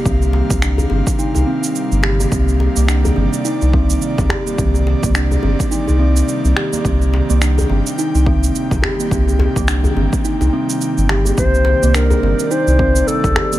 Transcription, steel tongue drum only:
X:1
M:4/4
L:1/16
Q:"Swing 16ths" 1/4=106
K:Cm
V:1 name="Steel tongue drum"
C4 D z C z E E C z3 G B, | C3 B, D z C z E E C z3 G B, | C3 B, D z C z E E C z3 G B, | C3 B, D z C z E E C z3 G B, |
C3 B, D z C z E E C z3 G B, | C3 B, D z C z E E C z3 G B, |]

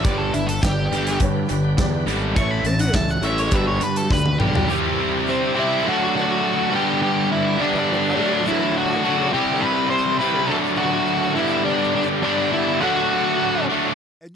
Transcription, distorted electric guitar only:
X:1
M:4/4
L:1/8
Q:1/4=103
K:Glyd
V:1 name="Distorted electric guitar" clef=bass
[G,,D,G,] [G,,D,] [G,,D,] [G,,D,G,] [G,,D,] [G,,D,] [G,,D,] [G,,D,G,] | [A,,E,A,] [A,,E,] [A,,E,] [A,,E,A,] [G,,D,G,] [G,,D,] [G,,D,] [G,,D,G,] | [=C,G,=CEG]3 [C,G,CEG] [D,F,A,D]3 [G,,D,G,B,D]- | [G,,D,G,B,D]2 [G,,D,G,B,D]2 [D,F,A,D]3 [D,F,A,D] |
[=C,G,=CE]3 [C,G,CE] [D,F,A,D]3 [G,,D,G,B,D]- | [G,,D,G,B,D]2 [G,,D,G,B,D]2 [D,F,A,D]3 [D,F,A,D] |]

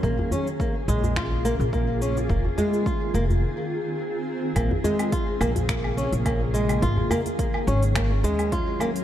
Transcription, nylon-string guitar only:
X:1
M:4/4
L:1/16
Q:"Swing 16ths" 1/4=106
K:Bbm
V:1 name="Nylon-string guitar"
B,2 D z B, z A,2 F2 B,2 B,2 D z | B, z A,2 F2 B,2 z8 | B, z A,2 F2 B,2 B,2 D z B, z A,2 | F2 B,2 B,2 D z B, z A,2 F2 B,2 |]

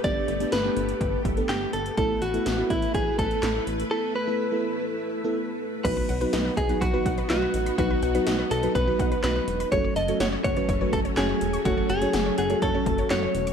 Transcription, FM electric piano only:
X:1
M:4/4
L:1/16
Q:1/4=124
K:Bmix
V:1 name="FM electric piano"
[A,B,=D=G]2 z [A,B,DG] z [A,B,DG]4 z2 [A,B,DA]3 z2 | [A,B,EA]2 z [A,B,EA] z [A,B,EF]4- [A,B,EF] z6 | [A,B,EA]2 z [A,B,EA] z [A,B,EA]4 z2 [A,B,EA]3 z2 | [F,B,DFB]2 z [F,B,DFB]3 z [F,B,DFB] z [F,B,DFB]2 z [F,B,DFB]3 z |
[F,B,DFB]2 z [F,B,DFB]3 z [F,B,DFB] z [F,B,DFB]2 z [F,B,DFB]3 z | [F,A,CFA]2 z [F,A,CFA]3 z [F,A,CFB] z [F,A,CFB]2 z [F,A,CFc]3 z | [F,A,CFA]2 z [F,A,CFc]3 z [F,A,CFA] z [F,A,CFA]2 z [F,A,CFA]3 z |]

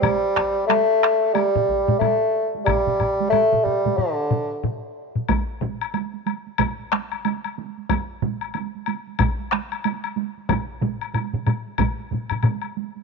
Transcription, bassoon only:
X:1
M:4/4
L:1/16
Q:"Swing 16ths" 1/4=92
K:none
V:1 name="Bassoon" clef=bass
G,4 A,4 G,4 A,3 z | G,4 A,2 G,2 D,4 z4 | z16 | z16 |
z16 |]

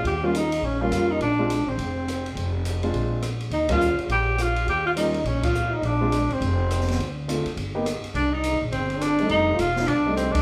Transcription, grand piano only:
X:1
M:4/4
L:1/8
Q:"Swing" 1/4=208
K:Bb
V:1 name="Grand piano"
z [G,B,_DF] z3 [G,B,DF]3 | z [_A,CDF] z6 | z3 [_A,CDF]3 z2 | z [G,B,_DF] z6 |
z2 [G,B,_DF] z4 z | z [_A,CDF] z6 | z2 [A,CDF] z2 [B,=B,^DG] z2 | z6 z [G,A,CE]- |
[G,A,CE]2 z3 [G,A,CE]3 |]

